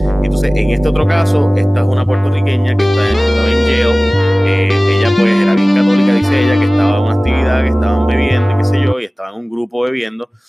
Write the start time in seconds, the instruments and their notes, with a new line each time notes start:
Already playing: tonewheel organ F3 G3 B3 D4
0.00 fm bass G1
1.03 fm bass G2
2.06 fm bass G2, tonewheel organ G3 B3 D4 F4
2.79 lead electric guitar G4
3.10 fm bass D2
3.14 lead electric guitar A#4
4.13 fm bass G2
4.70 lead electric guitar G4
5.05 lead electric guitar F4
5.18 fm bass G3
5.57 lead electric guitar D4
6.22 fm bass G2, tonewheel organ B3 D4 F4 A4
7.25 fm bass D2
8.31 fm bass G2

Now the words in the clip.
Entonces, en este otro caso, esta es una puertorriqueña que está, estaba en jail. Eh, ella, pues, era bien católica, dice ella, que estaba en una actividad, que estaban bebiendo y qué sé yo, y estaba en un grupo bebiendo.